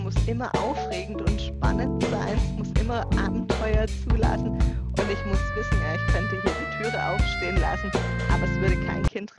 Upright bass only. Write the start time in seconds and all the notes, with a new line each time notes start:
Already playing: A1
0.41 muted upright bass stroke
0.54 C#2
1.27 C#2
2.01 G1
2.76 F#1
3.37 muted upright bass stroke
3.49 C2
4.24 B1
4.97 F#1
5.72 A1
6.33 muted upright bass stroke
6.45 D2
7.19 C2
7.93 A#1
8.68 F1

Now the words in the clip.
muss immer aufregend und spannend sein, es muss immer Abenteuer zulassen und ich muss wissen, ja, ich könnte hier die Türe aufstehen lassen, aber es würde kein Kind